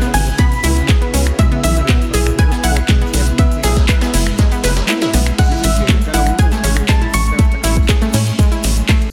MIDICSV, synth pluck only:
0, 0, Header, 1, 2, 480
1, 0, Start_track
1, 0, Key_signature, 3, "major"
1, 0, Tempo, 500000
1, 1332, Time_signature, 4, 2, 24, 8
1, 8737, End_track
2, 0, Start_track
2, 0, Title_t, "Synth pluck"
2, 0, Program_c, 0, 84
2, 0, Note_on_c, 0, 78, 103
2, 135, Note_on_c, 0, 80, 109
2, 148, Note_off_c, 0, 78, 0
2, 357, Note_off_c, 0, 80, 0
2, 374, Note_on_c, 0, 83, 99
2, 1055, Note_off_c, 0, 83, 0
2, 1336, Note_on_c, 0, 76, 106
2, 1563, Note_off_c, 0, 76, 0
2, 1574, Note_on_c, 0, 76, 98
2, 2292, Note_on_c, 0, 80, 111
2, 2315, Note_off_c, 0, 76, 0
2, 2532, Note_on_c, 0, 78, 109
2, 2539, Note_off_c, 0, 80, 0
2, 3254, Note_on_c, 0, 76, 92
2, 3274, Note_off_c, 0, 78, 0
2, 4655, Note_off_c, 0, 76, 0
2, 5174, Note_on_c, 0, 78, 96
2, 5416, Note_on_c, 0, 76, 88
2, 5420, Note_off_c, 0, 78, 0
2, 5896, Note_on_c, 0, 78, 91
2, 5909, Note_off_c, 0, 76, 0
2, 6135, Note_on_c, 0, 80, 101
2, 6141, Note_off_c, 0, 78, 0
2, 6580, Note_off_c, 0, 80, 0
2, 6614, Note_on_c, 0, 81, 106
2, 6854, Note_on_c, 0, 85, 105
2, 6860, Note_off_c, 0, 81, 0
2, 8255, Note_off_c, 0, 85, 0
2, 8737, End_track
0, 0, End_of_file